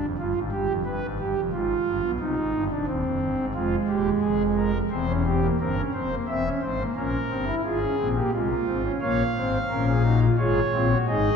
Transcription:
0.01 F1 F2
0.18 G1 G2 F4
0.35 G#1 G#2
0.52 G1 G2 G4
0.68 F1 F2
0.85 G1 G2 B4
1.03 G#1 G#2
1.19 G1 G2 G4
1.36 F1 F2
1.52 G#1 G#2 F4
1.86 G1 G2
2.03 B1 B2
2.20 C2 C3 D#4
2.36 G#1 G#2
2.53 G1 G2
2.70 F1 F2 D4
2.87 D#1 D#2 C4
3.04 F1 F2
3.20 G1 G2
3.37 G#1 G#2
3.54 F1 F2 G#3 F4
3.88 D#1 D#2 G4
4.21 F1 F2 G#4
4.56 A#4
4.90 E1 E2 C4 C5
5.08 C#4
5.26 C4 G4
5.42 A#3
5.60 G1 G2 C4 A#4
5.76 C#4
5.94 F1 F2 C4 C5
6.10 A#3
6.28 E1 E2 C4 E5
6.45 C#4
6.62 G#1 G#2 C4 C5
6.77 A#3
6.96 A#1 A#2 C#4 A#4
7.30 G1 G2 C4
7.47 E4
7.64 G#1 G#2 F4 G#4
7.81 C#4
7.98 A#1 A#2 C4
8.16 A#3 G4
8.32 C2 C3 G#3 F4
8.50 A#3
8.67 G#1 G#2 C4
8.85 C#4
9.01 A#1 A#2 A#3 C#5 F5
9.36 G#1 G#2 C4 C5
9.70 A#1 A#2 C#4 A#4
9.88 G#4
10.04 D#4 F#4
10.21 F4
10.38 G#1 G#2 F4 G#4 C#5
10.73 A#1 A#2 C4 F4
10.91 F#4
11.08 G#1 G#2 D#4 G#4 D#5

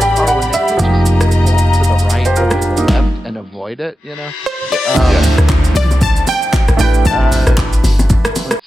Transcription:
Already playing: A1 G3 B3 D4 G4 A4 D5 A5 B5
0.01 G5, shaker
0.16 shaker
0.27 F#5, shaker
0.42 shaker
0.53 E5, shaker
0.68 shaker
0.77 F1 F3 A#3 D#4 D#5 A#5, shaker
0.83 G4
1.06 shaker
1.21 cross-stick, shaker
1.31 shaker
1.47 shaker
1.58 shaker
1.73 shaker
1.84 shaker
1.99 shaker
2.10 shaker
2.25 G4 C5, shaker
2.36 F4 A#4, shaker
2.51 D4 G4, cross-stick, shaker
2.62 shaker
2.77 A#3 D#4, shaker
2.88 kick, snare
3.93 reverse cymbal
4.46 C5
4.72 D5
4.95 D2 A3 D4 E4, kick, crash, downlifter, low conga, shaker
4.99 G4 C5
5.23 open hi-hat, low conga, shaker
5.38 D2, cross-stick, shaker
5.49 kick, clap, high bongo, shaker
5.64 shaker
5.75 C2 D5, open hi-hat, high bongo, low bongo, shaker
5.91 high bongo, low bongo, shaker
6.01 A5, kick, low conga, shaker
6.16 shaker
6.27 G5, open hi-hat, low bongo, shaker
6.42 shaker
6.53 kick, clap, high bongo, shaker
6.68 A1, cross-stick, shaker
6.77 A1 A3 D4 E4 G5, open hi-hat, shaker
6.81 G4 B4
6.94 shaker
7.05 A1 A5, kick, low conga, shaker
7.32 open hi-hat, low conga, shaker
7.47 A1, cross-stick, shaker
7.57 kick, clap, high bongo, shaker
7.73 shaker
7.84 G1, open hi-hat, high bongo, low bongo, shaker
7.99 high bongo, low bongo, shaker
8.10 kick, low conga, shaker
8.25 cross-stick, shaker
8.36 open hi-hat, low bongo, shaker
8.51 cross-stick, shaker

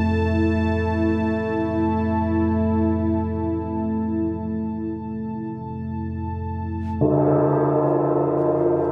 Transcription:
Already playing: F2 C3 A3 E4 A5
7.01 F2 C3 F4 A4, tam-tam
7.92 C5
8.37 C5
8.42 A#4
8.85 A4

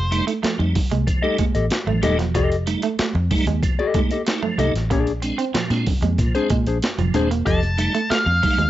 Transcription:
Already playing: F1 C5
0.11 G3 A3 D#4, muted clean electric guitar stroke, closed hi-hat
0.27 A3 D#4, closed hi-hat
0.43 F3 A3, muted fingered electric bass stroke, snare, closed hi-hat, muted conga
0.58 F2 G3 A3 D#4, muted clean electric guitar stroke, muted conga
0.75 A3 D#4, kick, open hi-hat, low conga
0.91 C2 G#3, closed hi-hat, high conga
1.07 F3, kick, closed hi-hat, muted conga
1.22 G3 A3 D#4 G4 A4 D#5, muted conga
1.38 G#3 A3 D#4, muted fingered electric bass stroke, kick, closed hi-hat, high conga
1.55 A1 G4 A4 D#5, closed hi-hat
1.70 A3 D#4, snare, closed hi-hat, muted conga
1.87 A1 F3 A3, muted conga, low conga
2.02 D#1 G3 A3 D#4 G4 A4 D#5, muted clean electric guitar stroke, closed hi-hat, high conga, low conga
2.19 E1 F3, snare, closed hi-hat
2.35 F1 F3 G4 A4 D#5, kick, closed hi-hat, muted conga
2.52 closed hi-hat
2.66 G3 A3 D#4, muted clean electric guitar stroke, closed hi-hat
2.82 A3 D#4, closed hi-hat
2.99 A3, muted fingered electric bass stroke, snare, closed hi-hat
3.15 F2, muted clean electric guitar stroke, muted conga
3.31 G3 A3 D#4, kick, open hi-hat, low conga
3.46 D#2 G#3, closed hi-hat, high conga
3.63 F3, kick, closed hi-hat, muted conga
3.79 G4 A4 D#5, muted conga
3.94 G3 G#3 A3 D#4, kick, closed hi-hat, high conga
4.11 A3 D#4 G4 A4 D#5, closed hi-hat
4.27 A3 D#4, muted clean electric guitar stroke, snare, closed hi-hat
4.43 F3 A3, muted conga, low conga
4.58 C2 A3 D#4 G4 A4 D#5, closed hi-hat, high conga, low conga
4.74 A1, snare, closed hi-hat
4.90 A#1 A#2 F3 A#3 D4 G#4 D5, kick, closed hi-hat
5.07 closed hi-hat, muted conga
5.22 G#3 C4 D4, muted clean electric guitar stroke, closed hi-hat
5.38 C4 D4, closed hi-hat
5.54 A#2 F3, muted fingered electric bass stroke, snare, closed hi-hat, muted conga
5.70 A#2 G#3 C4 D4, muted clean electric guitar stroke, snare, closed hi-hat, muted conga
5.86 C4 D4, kick, open hi-hat, low conga
6.02 F2 G#3, closed hi-hat, high conga
6.18 A#2 F3, kick, closed hi-hat, muted conga
6.35 G#3 C4 D4 G#4 C5, closed hi-hat, muted conga
6.50 A#2 G#3 C4 D4, kick, closed hi-hat, high conga
6.66 A#1 D4 G#4 C5, closed hi-hat
6.82 C4 D4, snare, closed hi-hat, high conga
6.98 F1 A#2 F3, closed hi-hat, low conga
7.14 D#1 G#3 C4 D4 G#4 C5, muted clean electric guitar stroke, closed hi-hat, high conga, low conga
7.30 E1 A#3, closed hi-hat
7.45 F1 F3 G4 A4 D#5 A5, kick, closed hi-hat
7.63 closed hi-hat, muted conga
7.78 G3 A3 D#4, muted clean electric guitar stroke, closed hi-hat
7.94 A3 D#4, closed hi-hat
8.10 A3 F5, muted fingered electric bass stroke, snare, closed hi-hat
8.26 F2, muted clean electric guitar stroke, muted conga
8.42 G3 A3 D#4, kick, open hi-hat, low conga
8.58 D#2 G#3, closed hi-hat, high conga

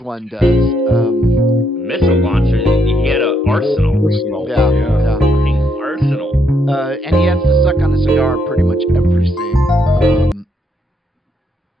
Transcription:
0.41 A#1 C#4 F4 G#4 C5
0.91 A#2
1.23 A#1
1.37 A#2
2.01 F2 C4 F4 G#4 A#4
2.08 C#4
2.33 A#1
2.65 G#1 D#4 F#4 A#4 C5
3.46 G#2
3.78 G#1
3.93 G#2
4.56 C2 D#4 F#4 A#4 C5
4.88 G#1
5.20 C#2 D#4 F4 G#4 C5
6.02 C#3
6.33 C#2
6.48 C#3
7.12 F2 D#4 F4 G#4 C5
7.44 C#2
7.77 F#1
8.08 F1 D#4 F4 A4 C5
8.58 F2
8.89 F1
9.05 F2
9.37 C6
9.53 C2 A5
9.69 A1 F5
9.86 F#1 D#5
10.00 F1 D#4 F4 A4 C5
10.18 F1

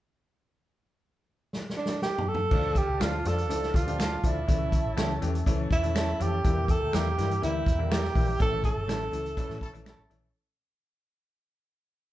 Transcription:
1.53 snare
1.70 snare
1.78 D4
1.86 snare
2.02 G4, snare
2.18 floor tom
2.28 A4
2.34 floor tom
2.51 D2 F3 A3 D4 F4 A4 D5 F5 A5, kick, crash
2.75 G4, kick, closed hi-hat
2.88 C#2
3.00 D2 F3 A3 D4 F4 A4, finger snap, snare, closed hi-hat
3.25 F2 F3 A3 D4 F4 A4, snare, closed hi-hat
3.38 closed hi-hat
3.49 C#2 F3 A3 D4 E4, closed hi-hat
3.62 snare
3.74 D2 F4, kick, closed hi-hat
3.87 F3 A3 D4 G4, closed hi-hat
3.99 A3 D4 F4 A4, finger snap, snare, closed hi-hat
4.23 D2 F3 A3 D4 E4 F4, kick, closed hi-hat
4.47 C#2 E3 A3 C#4 E4 A4 C#5 E5, kick, closed hi-hat
4.72 kick, closed hi-hat
4.86 A1
4.97 C#2 E3 A3 C#4 E4 G4 A4, finger snap, snare, closed hi-hat
5.22 E2 E3 A3 C#4 G4, closed hi-hat
5.35 closed hi-hat
5.46 C#2 E3 A3 C#4 E4, kick, closed hi-hat
5.71 E2 E4, kick, closed hi-hat
5.83 E3 A3 C#4 E4, closed hi-hat
5.95 A3 C#4 E4 A4, finger snap, snare, closed hi-hat
6.20 F2 E3 A3 C#4 E4 G4, closed hi-hat
6.44 E2 E3 G3 A#3 E4 G4 A#4 G5, kick, closed hi-hat
6.68 A4, kick, closed hi-hat
6.82 D2
6.93 E2 E3 G3 A#3 E4 G4 A#4, finger snap, snare, closed hi-hat
7.18 G2 E3 G3 A#3 E4, snare, closed hi-hat
7.31 closed hi-hat
7.42 D2 E3 G3 A#3 E4, closed hi-hat
7.66 E2, kick, closed hi-hat
7.79 E3 G3 A#3 E4
7.91 G3 A#3 E4 G4 A#4, finger snap, snare, closed hi-hat
8.04 snare
8.15 A#1 E3 G3 A#3 E4, kick, open hi-hat
8.39 A1 E3 A3 C#4 E4 A4 C#5 A5, kick, closed hi-hat
8.64 A4, kick, closed hi-hat
8.76 G1
8.88 A1 E3 A3 C#4 E4 A4, finger snap, snare, closed hi-hat
9.12 C#2 E3 A3 C#4 E4, closed hi-hat
9.26 closed hi-hat
9.37 E3 A3 C#4 E4 A4, kick, closed hi-hat
9.49 A2, snare
9.61 A1 C#4 E4 A4, kick, closed hi-hat
9.73 A#1 E3 A3 C#4 E4, closed hi-hat
9.85 A3 C#4 E4 A4, finger snap, snare, closed hi-hat
9.98 A1
10.10 A#1 E3 A3 C#4 E4, closed hi-hat

